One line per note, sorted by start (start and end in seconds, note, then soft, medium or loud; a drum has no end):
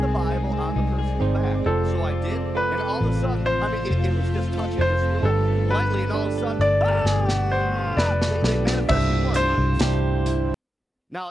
0.00 0.72 C2 medium
0.00 1.74 C3 medium
0.00 1.62 G#3 medium
0.00 0.67 C4 medium
0.00 5.20 C4 medium
0.00 0.30 D#4 soft
0.00 0.67 D#4 medium
0.00 0.68 G#4 medium
0.00 0.97 G#4 medium
0.00 1.17 G#4 medium
0.00 0.68 A#4 medium
0.00 1.64 D5 medium
0.08 0.53 C4 soft
0.31 0.75 D#4 soft
0.53 1.43 C4 soft
0.76 1.17 C2 medium
0.76 1.20 D#4 soft
0.99 1.75 G#4 medium
1.20 1.62 G1 medium
1.20 1.63 C4 medium
1.20 1.63 D#4 medium
1.20 1.75 D#4 soft
1.20 1.63 G#4 medium
1.20 1.64 C5 medium
1.43 1.87 C4 soft
1.66 2.97 F1 medium
1.66 2.97 C3 medium
1.66 3.44 F3 medium
1.66 8.86 A3 medium
1.66 2.51 C4 medium
1.66 2.52 F4 medium
1.66 5.21 F4 medium
1.66 2.52 A4 medium
1.66 2.52 C5 medium
1.88 2.30 C4 soft
2.10 2.54 F4 soft
2.32 3.22 C4 medium
2.55 4.25 C4 medium
2.55 4.25 F4 medium
2.55 3.00 F4 medium
2.55 4.26 A4 medium
2.55 3.49 B4 medium
2.78 4.57 A4 medium
3.01 3.86 A1 medium
3.01 3.89 F4 soft
3.23 3.66 C4 medium
3.46 5.33 F3 medium
3.46 4.80 C5 medium
3.68 4.11 C4 soft
3.90 4.75 F1 medium
3.90 4.34 F4 soft
4.12 5.01 C4 soft
4.35 4.78 F4 soft
4.58 5.51 A4 medium
4.78 5.21 F1 medium
4.78 5.21 C4 medium
4.78 5.22 F4 medium
4.78 5.33 F4 soft
4.78 5.22 A4 soft
4.78 5.22 C5 medium
4.78 5.26 C5 medium
5.02 5.33 C4 soft
5.22 6.56 G1 medium
5.22 6.55 G2 soft
5.22 7.04 G2 medium
5.22 8.86 B2 medium
5.22 6.56 D3 medium
5.22 6.09 D4 medium
5.22 6.10 G4 medium
5.22 7.04 G4 medium
5.22 6.10 A4 medium
5.22 5.71 A4 medium
5.22 6.10 B4 medium
5.48 5.91 B3 soft
5.70 6.15 D4 soft
5.70 6.64 B4 medium
5.92 6.82 B3 soft
6.13 7.87 D4 medium
6.13 6.60 D4 medium
6.13 7.88 G4 medium
6.13 7.88 A4 medium
6.13 7.88 D5 medium
6.38 8.20 A4 medium
6.59 7.02 G1 medium
6.59 7.52 D4 soft
6.59 7.54 D5 loud
6.83 7.28 B3 medium
7.04 7.93 G1 medium
7.04 8.99 G2 medium
7.04 8.88 F4 medium
7.04 snare soft
7.29 7.74 B3 soft
7.29 snare soft
7.51 7.98 D4 soft
7.51 7.99 C5 medium
7.75 8.66 B3 soft
7.97 8.40 F1 medium
7.97 8.44 D4 soft
7.97 8.63 B4 medium
7.97 8.92 D5 medium
7.97 snare medium
8.21 8.99 A4 soft
8.21 snare medium
8.42 8.86 B1 medium
8.42 8.87 D4 medium
8.42 9.36 D4 soft
8.42 8.88 G4 soft
8.42 8.88 A4 soft
8.42 8.88 B4 medium
8.42 snare medium
8.67 8.99 B3 soft
8.67 snare medium
8.89 9.54 C2 loud
8.89 10.22 G2 medium
8.89 10.54 D3 medium
8.89 10.54 C4 medium
8.89 9.76 D4 medium
8.89 9.76 E4 medium
8.89 10.54 E4 medium
8.89 9.76 G4 medium
8.89 9.77 C5 medium
8.89 9.36 E5 medium
8.89 kick loud
8.89 crash medium
9.34 10.54 D4 medium
9.34 10.54 C5 loud
9.34 closed hi-hat medium
9.57 9.79 C2 medium
9.79 10.54 C2 loud
9.79 10.54 D4 medium
9.79 10.54 E4 medium
9.79 10.54 G4 medium
9.79 10.54 C5 medium
9.79 snare loud
9.79 closed hi-hat medium
10.26 10.54 E4 medium
10.26 closed hi-hat medium